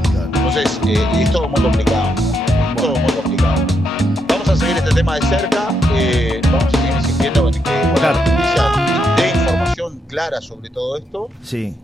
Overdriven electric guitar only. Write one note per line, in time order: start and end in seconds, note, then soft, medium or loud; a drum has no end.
0.34 0.57 C#4 medium
0.34 0.57 G#4 medium
0.34 0.57 A#4 medium
0.34 0.57 F#5 medium
0.65 muted overdriven electric guitar stroke soft
0.82 muted overdriven electric guitar stroke soft
0.96 1.13 C#4 medium
0.96 1.12 G#4 medium
0.96 1.12 A#4 medium
0.96 1.11 E5 medium
1.12 1.28 C#4 soft
1.12 1.28 G#4 medium
1.12 1.28 A#4 medium
1.12 1.27 E5 medium
1.43 muted overdriven electric guitar stroke soft
1.55 1.78 C#4 medium
1.55 1.73 G#4 medium
1.55 1.72 A#4 medium
1.55 1.72 E5 medium
1.73 muted overdriven electric guitar stroke soft
1.86 2.09 C#4 medium
1.86 2.09 G#4 medium
1.86 2.09 A#4 medium
1.86 2.10 F#5 medium
2.17 muted overdriven electric guitar stroke soft
2.34 2.46 C#4 medium
2.34 2.48 G#4 medium
2.34 2.47 A#4 medium
2.34 2.49 F#5 medium
2.47 2.70 C#4 medium
2.47 2.70 F#4 medium
2.47 2.70 A#4 medium
2.47 2.71 D#5 medium
2.78 muted overdriven electric guitar stroke soft
2.95 3.11 C#4 soft
2.95 3.11 F#4 soft
2.95 3.10 A#4 soft
2.95 3.10 D#5 medium
3.25 muted overdriven electric guitar stroke soft
3.39 3.61 C#4 medium
3.39 3.56 F#4 medium
3.39 3.55 A#4 medium
3.39 3.54 D#5 medium
3.56 muted overdriven electric guitar stroke soft
3.68 muted overdriven electric guitar stroke soft
3.85 3.99 C#4 medium
3.85 3.99 F#4 medium
3.85 4.00 A#4 medium
3.85 4.00 D#5 medium
4.00 muted overdriven electric guitar stroke soft
4.17 muted overdriven electric guitar stroke soft
4.31 muted overdriven electric guitar stroke soft
4.47 muted overdriven electric guitar stroke soft
4.61 4.83 C#4 medium
4.61 4.78 F#4 medium
4.61 4.78 A#4 medium
4.61 4.78 F5 medium
4.78 muted overdriven electric guitar stroke soft
5.21 5.44 C#4 medium
5.21 5.44 F#4 medium
5.21 5.45 A#4 medium
5.21 5.45 F5 loud
5.52 muted overdriven electric guitar stroke soft
5.69 muted overdriven electric guitar stroke soft
5.83 6.00 C#4 medium
5.83 6.00 F#4 medium
5.83 5.99 A#4 medium
5.83 5.99 D#5 medium
6.00 6.15 C#4 soft
6.00 6.15 F#4 medium
6.00 6.15 A#4 medium
6.00 6.15 D#5 medium
6.30 muted overdriven electric guitar stroke soft
6.43 6.66 C#4 medium
6.43 6.61 F#4 medium
6.43 6.61 A#4 medium
6.43 6.60 D#5 loud
6.61 muted overdriven electric guitar stroke soft
6.74 6.96 C#4 medium
6.74 6.97 F#4 medium
6.74 6.97 A#4 loud
6.74 6.97 F5 loud
7.04 muted overdriven electric guitar stroke soft
7.21 7.37 C#4 medium
7.21 7.37 F#4 medium
7.21 7.36 A#4 medium
7.21 7.36 F5 medium
7.65 7.88 C#4 medium
7.65 7.88 F4 medium
7.65 7.88 B4 medium
7.65 7.89 E5 medium
7.95 8.18 C#4 medium
7.95 8.18 F4 medium
7.95 8.18 B4 medium
7.95 8.19 E5 medium
8.26 muted overdriven electric guitar stroke soft
8.43 8.56 C#4 soft
8.43 8.56 F4 medium
8.43 8.57 B4 medium
8.43 8.57 E5 medium
8.57 muted overdriven electric guitar stroke medium
8.73 muted overdriven electric guitar stroke soft
8.86 9.04 C#4 medium
8.86 9.04 F4 medium
8.86 9.03 B4 medium
8.86 9.03 E5 medium
9.04 9.16 C#4 medium
9.04 9.17 F4 medium
9.04 9.17 B4 medium
9.04 9.19 E5 medium
9.17 9.29 C4 medium
9.17 9.30 E4 medium
9.17 9.30 A#4 medium
9.17 9.31 E5 loud
9.29 9.46 C#4 medium
9.29 9.46 F4 medium
9.29 9.46 B4 medium
9.29 9.47 F5 loud
9.48 muted overdriven electric guitar stroke soft
9.65 muted overdriven electric guitar stroke medium